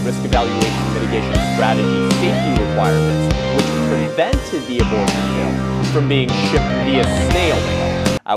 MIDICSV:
0, 0, Header, 1, 6, 480
1, 0, Start_track
1, 0, Key_signature, -3, "minor"
1, 0, Tempo, 743494
1, 879, Time_signature, 4, 2, 24, 8
1, 5277, End_track
2, 0, Start_track
2, 0, Title_t, "Electric slide guitar"
2, 0, Program_c, 0, 29
2, 860, Note_on_c, 0, 77, 89
2, 1025, Note_off_c, 0, 77, 0
2, 1029, Note_on_c, 0, 72, 80
2, 1185, Note_on_c, 0, 70, 89
2, 1189, Note_off_c, 0, 72, 0
2, 1348, Note_off_c, 0, 70, 0
2, 1355, Note_on_c, 0, 72, 87
2, 1504, Note_on_c, 0, 77, 90
2, 1513, Note_off_c, 0, 72, 0
2, 1667, Note_off_c, 0, 77, 0
2, 1673, Note_on_c, 0, 72, 75
2, 1832, Note_off_c, 0, 72, 0
2, 1838, Note_on_c, 0, 70, 88
2, 1994, Note_off_c, 0, 70, 0
2, 2001, Note_on_c, 0, 72, 87
2, 2151, Note_off_c, 0, 72, 0
2, 2159, Note_on_c, 0, 72, 101
2, 3094, Note_off_c, 0, 72, 0
2, 4247, Note_on_c, 0, 77, 69
2, 4324, Note_off_c, 0, 77, 0
2, 4327, Note_on_c, 0, 75, 70
2, 4391, Note_off_c, 0, 75, 0
2, 4406, Note_on_c, 0, 72, 82
2, 4483, Note_on_c, 0, 77, 91
2, 4530, Note_off_c, 0, 77, 0
2, 4538, Note_off_c, 0, 72, 0
2, 4560, Note_on_c, 0, 75, 85
2, 4646, Note_on_c, 0, 72, 88
2, 4656, Note_off_c, 0, 75, 0
2, 4708, Note_on_c, 0, 77, 88
2, 4710, Note_off_c, 0, 72, 0
2, 4790, Note_on_c, 0, 75, 83
2, 4809, Note_off_c, 0, 77, 0
2, 4861, Note_off_c, 0, 75, 0
2, 4868, Note_on_c, 0, 72, 77
2, 4949, Note_off_c, 0, 72, 0
2, 4956, Note_on_c, 0, 72, 90
2, 5277, Note_off_c, 0, 72, 0
2, 5277, End_track
3, 0, Start_track
3, 0, Title_t, "Tonewheel organ"
3, 0, Program_c, 1, 16
3, 0, Note_on_c, 1, 63, 82
3, 0, Note_on_c, 1, 67, 80
3, 0, Note_on_c, 1, 70, 74
3, 0, Note_on_c, 1, 74, 96
3, 159, Note_off_c, 1, 63, 0
3, 159, Note_off_c, 1, 70, 0
3, 160, Note_off_c, 1, 67, 0
3, 162, Note_off_c, 1, 74, 0
3, 194, Note_on_c, 1, 51, 111
3, 195, Note_on_c, 1, 74, 125
3, 197, Note_on_c, 1, 70, 113
3, 200, Note_on_c, 1, 67, 95
3, 359, Note_off_c, 1, 51, 0
3, 359, Note_off_c, 1, 74, 0
3, 360, Note_off_c, 1, 70, 0
3, 361, Note_off_c, 1, 67, 0
3, 380, Note_on_c, 1, 70, 107
3, 381, Note_on_c, 1, 63, 113
3, 382, Note_on_c, 1, 82, 72
3, 384, Note_on_c, 1, 67, 96
3, 387, Note_on_c, 1, 74, 127
3, 529, Note_off_c, 1, 82, 0
3, 543, Note_on_c, 1, 79, 69
3, 643, Note_off_c, 1, 63, 0
3, 643, Note_off_c, 1, 70, 0
3, 645, Note_off_c, 1, 67, 0
3, 646, Note_off_c, 1, 74, 0
3, 685, Note_off_c, 1, 79, 0
3, 686, Note_on_c, 1, 63, 83
3, 688, Note_on_c, 1, 75, 68
3, 689, Note_on_c, 1, 67, 81
3, 691, Note_on_c, 1, 74, 90
3, 694, Note_on_c, 1, 70, 73
3, 845, Note_off_c, 1, 63, 0
3, 847, Note_off_c, 1, 67, 0
3, 847, Note_off_c, 1, 74, 0
3, 849, Note_off_c, 1, 70, 0
3, 861, Note_off_c, 1, 75, 0
3, 873, Note_on_c, 1, 63, 97
3, 875, Note_on_c, 1, 67, 78
3, 876, Note_on_c, 1, 74, 98
3, 877, Note_on_c, 1, 70, 78
3, 1130, Note_off_c, 1, 63, 0
3, 1130, Note_off_c, 1, 67, 0
3, 1131, Note_off_c, 1, 74, 0
3, 1132, Note_off_c, 1, 70, 0
3, 1174, Note_on_c, 1, 63, 64
3, 1179, Note_on_c, 1, 67, 57
3, 1180, Note_on_c, 1, 74, 67
3, 1181, Note_on_c, 1, 70, 60
3, 1329, Note_off_c, 1, 63, 0
3, 1332, Note_off_c, 1, 67, 0
3, 1332, Note_off_c, 1, 74, 0
3, 1333, Note_off_c, 1, 70, 0
3, 1347, Note_on_c, 1, 63, 78
3, 1353, Note_on_c, 1, 67, 62
3, 1353, Note_on_c, 1, 70, 66
3, 1353, Note_on_c, 1, 74, 74
3, 1607, Note_off_c, 1, 63, 0
3, 1610, Note_off_c, 1, 67, 0
3, 1610, Note_off_c, 1, 70, 0
3, 1610, Note_off_c, 1, 74, 0
3, 1648, Note_on_c, 1, 58, 69
3, 1648, Note_on_c, 1, 70, 64
3, 1650, Note_on_c, 1, 63, 62
3, 1651, Note_on_c, 1, 75, 78
3, 2041, Note_off_c, 1, 58, 0
3, 2041, Note_off_c, 1, 70, 0
3, 2043, Note_off_c, 1, 63, 0
3, 2043, Note_off_c, 1, 75, 0
3, 2137, Note_on_c, 1, 67, 73
3, 2138, Note_on_c, 1, 63, 74
3, 2138, Note_on_c, 1, 70, 77
3, 2141, Note_on_c, 1, 74, 89
3, 2526, Note_off_c, 1, 67, 0
3, 2527, Note_off_c, 1, 63, 0
3, 2527, Note_off_c, 1, 70, 0
3, 2528, Note_off_c, 1, 74, 0
3, 2610, Note_on_c, 1, 67, 68
3, 2613, Note_on_c, 1, 70, 65
3, 2614, Note_on_c, 1, 74, 75
3, 2616, Note_on_c, 1, 63, 68
3, 2767, Note_off_c, 1, 67, 0
3, 2769, Note_off_c, 1, 70, 0
3, 2770, Note_off_c, 1, 63, 0
3, 2770, Note_off_c, 1, 74, 0
3, 2788, Note_on_c, 1, 63, 102
3, 2789, Note_on_c, 1, 74, 115
3, 2790, Note_on_c, 1, 67, 87
3, 2796, Note_on_c, 1, 70, 101
3, 3048, Note_off_c, 1, 63, 0
3, 3048, Note_off_c, 1, 67, 0
3, 3048, Note_off_c, 1, 74, 0
3, 3051, Note_off_c, 1, 70, 0
3, 3096, Note_on_c, 1, 67, 68
3, 3098, Note_on_c, 1, 63, 73
3, 3100, Note_on_c, 1, 70, 69
3, 3103, Note_on_c, 1, 72, 90
3, 3250, Note_off_c, 1, 67, 0
3, 3251, Note_off_c, 1, 63, 0
3, 3252, Note_off_c, 1, 70, 0
3, 3254, Note_off_c, 1, 72, 0
3, 3275, Note_on_c, 1, 74, 83
3, 3276, Note_on_c, 1, 63, 81
3, 3277, Note_on_c, 1, 67, 82
3, 3278, Note_on_c, 1, 70, 79
3, 3530, Note_off_c, 1, 74, 0
3, 3531, Note_off_c, 1, 63, 0
3, 3532, Note_off_c, 1, 67, 0
3, 3532, Note_off_c, 1, 70, 0
3, 3582, Note_on_c, 1, 67, 77
3, 3584, Note_on_c, 1, 63, 81
3, 3587, Note_on_c, 1, 70, 68
3, 3588, Note_on_c, 1, 72, 85
3, 3732, Note_off_c, 1, 63, 0
3, 3733, Note_off_c, 1, 67, 0
3, 3734, Note_off_c, 1, 70, 0
3, 3736, Note_off_c, 1, 72, 0
3, 3740, Note_on_c, 1, 63, 94
3, 3742, Note_on_c, 1, 70, 80
3, 3742, Note_on_c, 1, 74, 95
3, 3743, Note_on_c, 1, 67, 83
3, 4002, Note_off_c, 1, 63, 0
3, 4004, Note_off_c, 1, 67, 0
3, 4004, Note_off_c, 1, 70, 0
3, 4004, Note_off_c, 1, 74, 0
3, 4051, Note_on_c, 1, 67, 97
3, 4052, Note_on_c, 1, 74, 127
3, 4054, Note_on_c, 1, 70, 100
3, 4056, Note_on_c, 1, 51, 114
3, 4207, Note_off_c, 1, 67, 0
3, 4208, Note_off_c, 1, 74, 0
3, 4209, Note_off_c, 1, 51, 0
3, 4209, Note_off_c, 1, 70, 0
3, 4227, Note_on_c, 1, 63, 94
3, 4231, Note_on_c, 1, 67, 87
3, 4232, Note_on_c, 1, 70, 84
3, 4233, Note_on_c, 1, 74, 97
3, 4486, Note_off_c, 1, 63, 0
3, 4488, Note_off_c, 1, 67, 0
3, 4488, Note_off_c, 1, 70, 0
3, 4489, Note_off_c, 1, 74, 0
3, 4527, Note_on_c, 1, 63, 71
3, 4530, Note_on_c, 1, 67, 61
3, 4531, Note_on_c, 1, 70, 70
3, 4532, Note_on_c, 1, 74, 78
3, 4685, Note_off_c, 1, 63, 0
3, 4686, Note_off_c, 1, 67, 0
3, 4687, Note_off_c, 1, 70, 0
3, 4687, Note_off_c, 1, 74, 0
3, 4701, Note_on_c, 1, 67, 79
3, 4706, Note_on_c, 1, 63, 88
3, 4709, Note_on_c, 1, 68, 71
3, 4713, Note_on_c, 1, 72, 100
3, 4962, Note_off_c, 1, 67, 0
3, 4965, Note_off_c, 1, 63, 0
3, 4966, Note_off_c, 1, 68, 0
3, 4968, Note_off_c, 1, 72, 0
3, 5016, Note_on_c, 1, 63, 63
3, 5018, Note_on_c, 1, 72, 79
3, 5021, Note_on_c, 1, 67, 58
3, 5021, Note_on_c, 1, 68, 59
3, 5168, Note_off_c, 1, 63, 0
3, 5169, Note_off_c, 1, 72, 0
3, 5171, Note_off_c, 1, 67, 0
3, 5171, Note_off_c, 1, 68, 0
3, 5187, Note_on_c, 1, 63, 69
3, 5190, Note_on_c, 1, 68, 64
3, 5191, Note_on_c, 1, 72, 73
3, 5192, Note_on_c, 1, 67, 72
3, 5277, Note_off_c, 1, 63, 0
3, 5277, Note_off_c, 1, 67, 0
3, 5277, Note_off_c, 1, 68, 0
3, 5277, Note_off_c, 1, 72, 0
3, 5277, End_track
4, 0, Start_track
4, 0, Title_t, "Overdriven electric guitar"
4, 0, Program_c, 2, 29
4, 0, Note_on_c, 2, 48, 77
4, 0, Note_on_c, 2, 55, 78
4, 156, Note_off_c, 2, 48, 0
4, 157, Note_off_c, 2, 55, 0
4, 214, Note_on_c, 2, 55, 90
4, 222, Note_on_c, 2, 62, 84
4, 223, Note_on_c, 2, 67, 92
4, 391, Note_off_c, 2, 55, 0
4, 395, Note_off_c, 2, 62, 0
4, 396, Note_off_c, 2, 67, 0
4, 398, Note_on_c, 2, 48, 88
4, 401, Note_on_c, 2, 55, 87
4, 402, Note_on_c, 2, 60, 98
4, 874, Note_off_c, 2, 48, 0
4, 875, Note_off_c, 2, 55, 0
4, 876, Note_off_c, 2, 60, 0
4, 881, Note_on_c, 2, 48, 104
4, 883, Note_on_c, 2, 55, 109
4, 886, Note_on_c, 2, 60, 117
4, 1661, Note_off_c, 2, 48, 0
4, 1661, Note_on_c, 2, 51, 90
4, 1666, Note_off_c, 2, 55, 0
4, 1666, Note_on_c, 2, 58, 96
4, 1667, Note_off_c, 2, 60, 0
4, 1667, Note_on_c, 2, 63, 97
4, 2131, Note_off_c, 2, 51, 0
4, 2134, Note_off_c, 2, 58, 0
4, 2134, Note_off_c, 2, 63, 0
4, 2138, Note_on_c, 2, 48, 85
4, 2145, Note_on_c, 2, 55, 94
4, 2148, Note_on_c, 2, 60, 98
4, 2314, Note_off_c, 2, 48, 0
4, 2316, Note_off_c, 2, 55, 0
4, 2319, Note_off_c, 2, 60, 0
4, 2319, Note_on_c, 2, 58, 101
4, 2320, Note_on_c, 2, 51, 85
4, 2325, Note_on_c, 2, 63, 109
4, 2610, Note_off_c, 2, 51, 0
4, 2610, Note_off_c, 2, 58, 0
4, 2613, Note_off_c, 2, 63, 0
4, 3103, Note_on_c, 2, 48, 76
4, 3105, Note_on_c, 2, 55, 88
4, 3109, Note_on_c, 2, 60, 87
4, 3752, Note_off_c, 2, 48, 0
4, 3753, Note_off_c, 2, 55, 0
4, 3759, Note_off_c, 2, 60, 0
4, 3759, Note_on_c, 2, 48, 73
4, 3761, Note_on_c, 2, 55, 73
4, 3999, Note_off_c, 2, 48, 0
4, 3999, Note_off_c, 2, 55, 0
4, 4063, Note_on_c, 2, 55, 80
4, 4064, Note_on_c, 2, 62, 97
4, 4068, Note_on_c, 2, 67, 95
4, 4233, Note_off_c, 2, 55, 0
4, 4236, Note_off_c, 2, 62, 0
4, 4236, Note_on_c, 2, 48, 94
4, 4238, Note_off_c, 2, 67, 0
4, 4241, Note_on_c, 2, 55, 95
4, 4244, Note_on_c, 2, 60, 97
4, 4711, Note_off_c, 2, 48, 0
4, 4713, Note_off_c, 2, 55, 0
4, 4715, Note_off_c, 2, 60, 0
4, 4716, Note_on_c, 2, 41, 94
4, 4719, Note_on_c, 2, 48, 120
4, 4725, Note_on_c, 2, 53, 116
4, 5277, Note_off_c, 2, 41, 0
4, 5277, Note_off_c, 2, 48, 0
4, 5277, Note_off_c, 2, 53, 0
4, 5277, End_track
5, 0, Start_track
5, 0, Title_t, "Picked electric bass"
5, 0, Program_c, 3, 34
5, 0, Note_on_c, 3, 36, 79
5, 192, Note_off_c, 3, 36, 0
5, 213, Note_on_c, 3, 43, 102
5, 383, Note_off_c, 3, 43, 0
5, 397, Note_on_c, 3, 36, 98
5, 852, Note_off_c, 3, 36, 0
5, 873, Note_on_c, 3, 36, 83
5, 1631, Note_off_c, 3, 36, 0
5, 1657, Note_on_c, 3, 39, 98
5, 2113, Note_off_c, 3, 39, 0
5, 2135, Note_on_c, 3, 36, 93
5, 2305, Note_off_c, 3, 36, 0
5, 2319, Note_on_c, 3, 39, 91
5, 2598, Note_off_c, 3, 39, 0
5, 3096, Note_on_c, 3, 36, 88
5, 3732, Note_off_c, 3, 36, 0
5, 3752, Note_on_c, 3, 36, 76
5, 4034, Note_off_c, 3, 36, 0
5, 4061, Note_on_c, 3, 43, 103
5, 4227, Note_off_c, 3, 43, 0
5, 4240, Note_on_c, 3, 36, 87
5, 4693, Note_off_c, 3, 36, 0
5, 4721, Note_on_c, 3, 29, 83
5, 5277, Note_off_c, 3, 29, 0
5, 5277, End_track
6, 0, Start_track
6, 0, Title_t, "Drums"
6, 212, Note_on_c, 9, 36, 102
6, 276, Note_off_c, 9, 36, 0
6, 391, Note_on_c, 9, 46, 58
6, 398, Note_on_c, 9, 38, 105
6, 456, Note_off_c, 9, 46, 0
6, 463, Note_off_c, 9, 38, 0
6, 870, Note_on_c, 9, 46, 57
6, 873, Note_on_c, 9, 36, 90
6, 935, Note_off_c, 9, 46, 0
6, 937, Note_off_c, 9, 36, 0
6, 1355, Note_on_c, 9, 46, 57
6, 1361, Note_on_c, 9, 38, 105
6, 1419, Note_off_c, 9, 46, 0
6, 1426, Note_off_c, 9, 38, 0
6, 1654, Note_on_c, 9, 36, 102
6, 1719, Note_off_c, 9, 36, 0
6, 1835, Note_on_c, 9, 46, 51
6, 1900, Note_off_c, 9, 46, 0
6, 2135, Note_on_c, 9, 36, 102
6, 2200, Note_off_c, 9, 36, 0
6, 2313, Note_on_c, 9, 46, 59
6, 2320, Note_on_c, 9, 38, 107
6, 2378, Note_off_c, 9, 46, 0
6, 2384, Note_off_c, 9, 38, 0
6, 2794, Note_on_c, 9, 46, 52
6, 2796, Note_on_c, 9, 36, 101
6, 2858, Note_off_c, 9, 46, 0
6, 2861, Note_off_c, 9, 36, 0
6, 3096, Note_on_c, 9, 36, 98
6, 3160, Note_off_c, 9, 36, 0
6, 3272, Note_on_c, 9, 46, 59
6, 3279, Note_on_c, 9, 38, 108
6, 3337, Note_off_c, 9, 46, 0
6, 3343, Note_off_c, 9, 38, 0
6, 3765, Note_on_c, 9, 38, 55
6, 3830, Note_off_c, 9, 38, 0
6, 4059, Note_on_c, 9, 47, 68
6, 4123, Note_off_c, 9, 47, 0
6, 4157, Note_on_c, 9, 38, 67
6, 4221, Note_off_c, 9, 38, 0
6, 4238, Note_on_c, 9, 36, 84
6, 4302, Note_off_c, 9, 36, 0
6, 4541, Note_on_c, 9, 43, 91
6, 4606, Note_off_c, 9, 43, 0
6, 4629, Note_on_c, 9, 43, 84
6, 4694, Note_off_c, 9, 43, 0
6, 4719, Note_on_c, 9, 36, 108
6, 4723, Note_on_c, 9, 46, 57
6, 4723, Note_on_c, 9, 49, 91
6, 4783, Note_off_c, 9, 36, 0
6, 4787, Note_off_c, 9, 46, 0
6, 4787, Note_off_c, 9, 49, 0
6, 5198, Note_on_c, 9, 46, 59
6, 5205, Note_on_c, 9, 38, 106
6, 5263, Note_off_c, 9, 46, 0
6, 5269, Note_off_c, 9, 38, 0
6, 5277, End_track
0, 0, End_of_file